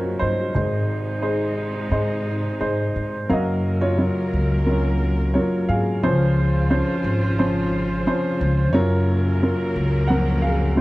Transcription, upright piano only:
0.00 0.51 A#2 medium
0.00 0.57 F#3 medium
0.00 0.57 C#4 medium
0.00 0.21 D#4 medium
0.00 0.18 F4 medium
0.00 0.57 A#4 medium
0.00 0.19 C5 medium
0.00 0.16 C#5 medium
0.19 0.54 D#4 medium
0.19 0.53 C5 medium
0.55 3.25 G#1 medium
0.55 3.25 G#2 medium
0.55 1.02 G#3 medium
0.55 1.02 D#4 medium
0.55 1.01 C5 medium
1.22 1.69 G#3 medium
1.22 1.69 D#4 medium
1.22 1.69 C5 medium
1.91 2.38 G#3 medium
1.91 2.39 D#4 medium
1.91 2.39 C5 medium
2.61 3.08 G#3 medium
2.61 3.08 D#4 medium
2.61 3.08 C5 medium
3.29 5.99 F#1 medium
3.29 5.99 F#2 medium
3.29 3.76 F#3 medium
3.29 3.79 F#4 medium
3.29 3.76 A#4 medium
3.29 3.84 D#5 medium
3.29 3.76 F5 medium
3.81 3.97 F4 medium
3.81 3.97 C#5 medium
3.98 4.45 F#3 medium
3.98 4.45 F4 medium
3.98 4.45 C#5 medium
4.67 5.13 F#3 medium
4.67 5.32 C#4 medium
4.67 5.13 F4 medium
4.67 5.13 A#4 medium
5.34 5.81 F#3 medium
5.34 5.81 F4 medium
5.34 5.81 A#4 medium
5.34 5.69 C#5 medium
5.69 7.69 G#4 medium
5.69 7.68 F5 medium
6.03 8.70 C#2 medium
6.03 8.70 C#3 medium
6.03 6.49 F3 medium
6.03 6.49 C#4 medium
6.03 6.49 C5 medium
6.70 7.17 F3 medium
6.70 7.17 C#4 medium
6.70 7.17 C5 medium
7.39 7.85 F3 medium
7.39 7.85 C#4 medium
7.39 7.85 C5 medium
8.07 8.53 F3 medium
8.07 8.53 C#4 medium
8.07 8.53 C5 medium
8.73 10.80 F#1 medium
8.73 10.80 F#2 medium
8.73 9.20 F#3 medium
8.73 9.42 F4 medium
8.73 9.20 A#4 loud
8.73 9.70 C#5 loud
9.43 9.88 F#3 medium
9.43 9.88 F4 medium
9.43 9.88 A#4 medium
10.08 10.56 F3 medium
10.08 10.56 F#3 medium
10.08 10.41 A#4 medium
10.08 10.43 F#5 medium
10.42 10.80 G#4 medium
10.42 10.80 F5 medium
10.77 10.80 F#3 medium
10.77 10.80 F4 medium
10.77 10.80 C5 medium

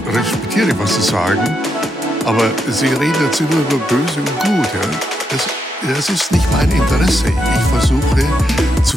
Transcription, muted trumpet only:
0.15 0.21 A4 medium
0.24 0.30 A4 medium
0.80 0.86 C#5 medium
0.90 0.96 C#5 medium
1.37 1.65 F#5 medium
1.74 1.85 E5 medium
2.31 2.36 C#5 medium
2.40 2.46 C#5 medium
2.96 3.33 B4 loud
3.81 3.86 C#5 medium
3.90 3.96 C#5 medium
4.37 4.65 F#5 medium
4.83 4.90 E5 medium
4.93 4.99 E5 medium
6.80 6.86 C#5 medium
6.89 6.96 C#5 medium
7.37 7.65 F#5 medium
7.74 7.85 E5 medium
8.31 8.36 C#5 medium
8.39 8.46 C#5 medium

